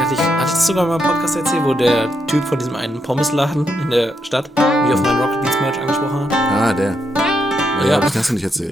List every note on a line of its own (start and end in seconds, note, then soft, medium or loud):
0.00 1.43 A2 soft
0.00 0.22 D3 soft
0.00 0.77 C4 medium
0.00 0.99 D4 medium
0.00 1.04 D4 medium
0.00 0.22 E4 medium
0.00 0.62 G4 medium
0.00 0.90 A4 medium
0.00 0.68 C5 soft
0.00 0.56 D5 soft
0.00 0.39 E5 soft
0.00 0.21 G5 soft
0.00 0.11 A5 soft
0.18 2.72 E3 soft
0.18 2.44 E4 medium
0.23 2.28 E4 medium
1.00 4.08 D4 medium
1.04 1.87 D4 medium
1.45 4.05 C4 medium
1.87 3.17 D4 medium
2.28 3.67 E4 medium
3.17 4.56 D4 soft
3.67 5.44 E4 soft
4.57 7.16 D3 soft
4.57 5.88 D4 medium
4.57 7.03 D4 medium
5.04 7.08 G4 medium
5.45 7.58 E4 medium
5.45 6.32 A4 medium
5.88 7.15 D4 medium
6.30 8.08 A2 soft
6.30 8.08 C4 medium
6.30 7.50 A4 medium
7.15 8.01 D4 medium
7.15 7.59 G4 medium
7.51 8.08 A4 medium
7.58 8.08 E4 medium
7.58 8.08 G4 medium
8.02 8.08 D4 medium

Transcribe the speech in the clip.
Hatte ich, hatte ich das sogar mal im Podcast erzählt, wo der Typ von diesem einen Pommesladen in der Stadt mich Hm. auf meinen Rocket Beans Merch angesprochen hat? ah, der. Nee, Ja. hab ich das noch nicht erzählt.